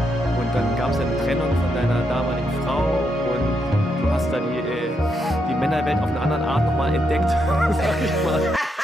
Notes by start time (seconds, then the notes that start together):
Already playing: A#1 C#3 F3 A#3 C#4 F4 G#4 C#5 C6
0.25 A#1 F5
0.56 G#2
0.88 D#2 C#5
1.19 A#2
1.51 F2 D#5
1.83 A#2
2.14 C#2
2.46 A#2
2.78 A#1 C#5
3.41 A#1
3.72 G#2
4.03 D#2 D#3 F#3 A#3 D#4 F#4 A#4 D#5
4.98 D#2 F5
5.23 G#5
5.30 D#2 F#5
5.61 C#3 F#5
5.93 G#2
6.25 D#3 F5
6.56 A#2 F5
6.87 D#3
7.19 F#2
7.51 D#3
7.82 D#2 D#5
8.14 C#5